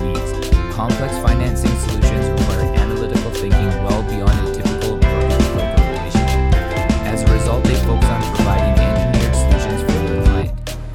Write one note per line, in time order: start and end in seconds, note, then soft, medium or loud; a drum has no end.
0.00 0.36 G1 medium
0.00 0.14 C4 soft
0.00 0.16 E4 medium
0.00 0.15 G4 medium
0.00 0.51 C5 medium
0.00 0.52 E5 medium
0.00 0.53 G5 medium
0.15 0.33 G3 medium
0.15 0.34 C4 medium
0.15 0.34 E4 medium
0.15 0.32 G4 medium
0.15 cross-stick loud
0.15 closed hi-hat medium
0.33 0.52 C4 soft
0.33 0.53 E4 soft
0.33 0.52 G4 soft
0.33 closed hi-hat medium
0.52 1.11 F2 medium
0.52 0.71 F3 medium
0.52 0.71 C4 medium
0.52 0.71 F4 medium
0.52 0.70 A4 medium
0.52 kick loud
0.52 closed hi-hat medium
0.71 0.90 C4 soft
0.71 0.91 F4 medium
0.71 0.90 A4 medium
0.71 closed hi-hat medium
0.89 1.09 F3 medium
0.89 1.09 C4 medium
0.89 1.09 F4 medium
0.89 2.01 C5 medium
0.89 1.10 E5 medium
0.89 1.16 G5 medium
0.89 snare loud
0.89 closed hi-hat medium
0.93 1.07 A4 medium
1.08 1.27 C4 soft
1.08 1.27 F4 soft
1.08 1.27 A4 medium
1.08 2.02 F5 medium
1.08 closed hi-hat medium
1.16 2.02 A5 medium
1.27 1.86 C2 medium
1.27 1.46 F3 medium
1.27 1.46 C4 medium
1.27 1.46 F4 medium
1.27 1.44 A4 medium
1.27 kick loud
1.27 closed hi-hat medium
1.45 1.64 C4 soft
1.45 1.65 F4 medium
1.45 1.64 A4 soft
1.45 closed hi-hat medium
1.64 1.83 F3 medium
1.64 1.84 C4 medium
1.64 1.83 F4 medium
1.64 1.82 A4 medium
1.64 snare loud
1.64 closed hi-hat medium
1.83 2.01 C4 soft
1.83 2.03 F4 medium
1.83 2.02 A4 medium
1.83 closed hi-hat medium
2.02 2.61 C2 medium
2.02 2.21 C3 medium
2.02 2.21 G3 medium
2.02 2.21 C4 medium
2.02 2.22 E4 medium
2.02 2.19 G4 loud
2.02 3.51 C5 medium
2.02 3.52 E5 medium
2.02 kick loud
2.02 closed hi-hat medium
2.06 3.53 G5 medium
2.20 2.39 C4 soft
2.20 2.40 E4 medium
2.20 2.39 G4 medium
2.20 closed hi-hat medium
2.39 2.58 G3 medium
2.39 2.59 C4 medium
2.39 2.58 E4 medium
2.39 2.56 G4 medium
2.39 snare medium
2.39 closed hi-hat medium
2.57 2.76 C4 soft
2.57 2.77 E4 medium
2.57 2.77 G4 medium
2.57 closed hi-hat medium
2.76 3.36 G1 medium
2.76 2.95 C3 medium
2.76 2.96 G3 medium
2.76 2.96 C4 medium
2.76 2.95 E4 medium
2.76 2.94 G4 loud
2.76 kick loud
2.76 closed hi-hat medium
2.95 3.13 C4 soft
2.95 3.14 E4 soft
2.95 3.14 G4 medium
2.95 closed hi-hat medium
3.13 3.33 G3 medium
3.13 3.34 C4 medium
3.13 3.32 E4 medium
3.13 3.31 G4 medium
3.13 snare loud
3.13 closed hi-hat medium
3.32 3.51 C4 soft
3.32 3.51 E4 soft
3.32 3.51 G4 medium
3.32 closed hi-hat medium
3.50 4.11 G1 medium
3.50 3.70 G2 medium
3.50 3.70 D3 medium
3.50 3.71 G3 medium
3.50 3.70 B3 medium
3.50 3.69 D4 medium
3.50 3.68 G4 loud
3.50 3.72 C5 medium
3.50 3.78 E5 medium
3.50 kick loud
3.50 closed hi-hat medium
3.55 5.02 G5 medium
3.69 3.87 G3 soft
3.69 3.88 B3 soft
3.69 3.89 D4 soft
3.69 3.89 G4 medium
3.69 5.01 B4 medium
3.69 closed hi-hat soft
3.78 5.01 D5 medium
3.88 4.08 G3 medium
3.88 4.08 B3 medium
3.88 4.07 D4 medium
3.88 4.06 G4 medium
3.88 snare loud
3.88 closed hi-hat medium
4.07 4.26 G3 soft
4.07 4.27 B3 soft
4.07 4.27 D4 medium
4.07 4.27 G4 medium
4.07 closed hi-hat medium
4.27 4.86 D2 medium
4.27 4.46 G2 medium
4.27 4.46 D3 medium
4.27 4.46 G3 medium
4.27 4.46 B3 medium
4.27 4.45 D4 medium
4.27 4.44 G4 medium
4.27 kick loud
4.27 closed hi-hat medium
4.45 4.62 G3 soft
4.45 4.63 B3 soft
4.45 4.64 D4 medium
4.45 4.64 G4 medium
4.45 closed hi-hat medium
4.63 4.83 G3 medium
4.63 4.83 B3 medium
4.63 4.83 D4 medium
4.63 4.82 G4 medium
4.63 snare loud
4.63 closed hi-hat medium
4.83 5.01 G3 soft
4.83 5.02 B3 medium
4.83 5.03 D4 soft
4.83 5.02 G4 soft
4.83 closed hi-hat medium
5.02 5.39 C2 medium
5.02 5.21 C3 medium
5.02 5.21 G3 medium
5.02 5.21 C4 medium
5.02 5.28 E4 medium
5.02 5.21 E4 medium
5.02 5.19 G4 loud
5.02 5.24 B4 medium
5.02 5.31 C5 loud
5.02 5.30 D5 medium
5.02 6.52 G5 medium
5.02 kick loud
5.02 ride medium
5.20 5.39 C4 soft
5.20 5.40 E4 soft
5.20 5.39 G4 medium
5.20 6.51 C5 medium
5.20 ride medium
5.30 5.57 F4 medium
5.30 5.58 D5 loud
5.30 6.52 E5 medium
5.39 5.76 D2 medium
5.39 5.58 G3 medium
5.39 5.59 C4 medium
5.39 5.59 E4 medium
5.39 5.57 G4 medium
5.39 snare loud
5.39 ride medium
5.58 5.77 C4 soft
5.58 5.78 E4 medium
5.58 5.77 G4 medium
5.58 5.77 E5 loud
5.58 ride medium
5.77 6.14 E2 medium
5.77 5.96 C3 medium
5.77 5.96 G3 medium
5.77 5.96 C4 medium
5.77 5.97 E4 medium
5.77 5.95 G4 medium
5.77 5.91 C5 medium
5.77 5.92 G5 loud
5.77 kick loud
5.77 ride medium
5.93 6.15 G4 medium
5.93 5.95 G#5 medium
5.93 6.01 A5 loud
5.93 ride medium
5.98 6.15 C4 soft
5.98 6.16 E4 medium
5.98 6.03 C5 medium
6.15 6.51 C2 loud
6.15 6.34 G3 medium
6.15 6.34 C4 medium
6.15 6.34 E4 medium
6.15 6.32 G4 medium
6.15 6.51 C5 medium
6.15 6.52 G5 loud
6.15 snare loud
6.15 ride medium
6.33 6.53 C4 soft
6.33 6.53 E4 soft
6.33 6.52 G4 medium
6.33 ride medium
6.52 6.88 F2 medium
6.52 6.71 F3 medium
6.52 6.72 C4 medium
6.52 6.72 F4 medium
6.52 6.59 A4 medium
6.52 6.70 A4 medium
6.52 8.01 C5 medium
6.52 6.57 F5 loud
6.52 6.80 G5 medium
6.52 kick loud
6.52 ride medium
6.71 6.89 C4 soft
6.71 7.80 E4 medium
6.71 6.91 F4 soft
6.71 6.90 A4 medium
6.71 7.79 C5 loud
6.71 ride medium
6.80 8.02 A5 medium
6.89 7.26 D2 loud
6.89 7.08 F3 medium
6.89 7.09 C4 medium
6.89 7.09 F4 medium
6.89 7.08 A4 medium
6.89 snare loud
6.89 ride medium
7.08 7.27 F4 soft
7.08 7.27 A4 medium
7.08 ride medium
7.13 7.27 C4 soft
7.27 7.63 C2 medium
7.27 7.46 F3 loud
7.27 7.46 C4 loud
7.27 7.46 F4 medium
7.27 7.45 A4 loud
7.27 kick loud
7.27 ride medium
7.46 7.65 C4 soft
7.46 7.66 F4 medium
7.46 7.65 A4 medium
7.46 ride medium
7.65 8.01 B1 loud
7.65 7.83 F3 medium
7.65 7.84 C4 medium
7.65 7.83 F4 medium
7.65 7.82 A4 medium
7.65 snare loud
7.65 ride loud
7.83 8.02 C4 soft
7.83 8.03 F4 medium
7.83 8.02 A4 medium
7.83 ride medium
7.96 8.02 G5 medium
8.02 8.38 A1 medium
8.02 8.20 A2 medium
8.02 8.21 E3 medium
8.02 8.21 A3 medium
8.02 8.21 C4 medium
8.02 8.20 E4 medium
8.02 8.19 A4 medium
8.02 8.37 C5 medium
8.02 8.37 A5 loud
8.02 kick loud
8.02 ride medium
8.21 8.37 A3 soft
8.21 8.39 C4 soft
8.21 8.40 E4 medium
8.21 8.39 A4 medium
8.21 ride medium
8.38 8.76 C2 medium
8.38 8.57 A3 medium
8.38 8.58 C4 medium
8.38 8.58 E4 medium
8.38 8.56 A4 medium
8.38 9.50 C5 medium
8.38 8.57 C5 medium
8.38 8.59 F5 medium
8.38 8.58 A5 loud
8.38 9.51 A5 medium
8.38 snare loud
8.38 ride medium
8.57 8.76 A3 soft
8.57 8.77 C4 medium
8.57 8.77 E4 soft
8.57 8.76 G4 medium
8.57 8.76 A4 medium
8.57 8.74 E5 loud
8.57 9.50 E5 medium
8.57 ride medium
8.75 9.13 B1 medium
8.75 8.95 A2 medium
8.75 8.96 E3 medium
8.75 8.96 A3 medium
8.75 8.96 C4 medium
8.75 8.96 E4 medium
8.75 9.12 A4 medium
8.75 8.94 A4 loud
8.75 9.13 E5 loud
8.75 kick loud
8.75 ride medium
8.96 9.13 A3 soft
8.96 9.14 C4 soft
8.96 9.15 E4 soft
8.96 9.14 A4 medium
8.96 ride medium
9.14 9.50 C2 loud
9.14 9.33 A3 medium
9.14 9.33 C4 medium
9.14 9.33 E4 medium
9.14 9.32 A4 medium
9.14 9.31 D5 medium
9.14 snare loud
9.14 ride medium
9.31 9.50 E4 medium
9.31 9.52 E4 soft
9.31 9.52 A4 medium
9.31 9.50 C5 medium
9.31 ride medium
9.35 9.52 A3 soft
9.35 9.52 C4 soft
9.51 9.88 D2 medium
9.51 9.70 G2 medium
9.51 9.70 D3 medium
9.51 9.70 G3 medium
9.51 9.70 B3 medium
9.51 9.70 D4 loud
9.51 9.87 G4 medium
9.51 9.69 G4 loud
9.51 9.71 C5 medium
9.51 9.89 D5 loud
9.51 9.77 E5 medium
9.51 9.78 A5 medium
9.51 kick loud
9.51 ride medium
9.70 9.86 G3 soft
9.70 9.88 B3 soft
9.70 9.89 D4 soft
9.70 9.89 G4 medium
9.70 10.44 B4 medium
9.70 ride medium
9.77 10.44 D5 medium
9.77 10.44 G5 medium
9.88 10.25 E2 medium
9.88 10.07 G3 medium
9.88 10.07 B3 medium
9.88 10.06 D4 medium
9.88 10.44 D4 medium
9.88 10.05 G4 medium
9.88 10.44 B4 medium
9.88 snare loud
9.88 ride medium
10.06 10.24 G3 soft
10.06 10.25 B3 medium
10.06 10.25 D4 soft
10.06 10.25 G4 medium
10.06 ride medium
10.24 10.44 F2 medium
10.24 10.44 G2 medium
10.24 10.44 D3 medium
10.24 10.44 G3 medium
10.24 10.43 B3 medium
10.24 10.42 D4 medium
10.24 10.41 G4 medium
10.24 kick loud
10.24 ride medium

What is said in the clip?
needs. Complex financing solutions require analytical thinking well beyond a typical mortgage broker relationship. As a result, they focus on providing engineered solutions for their client.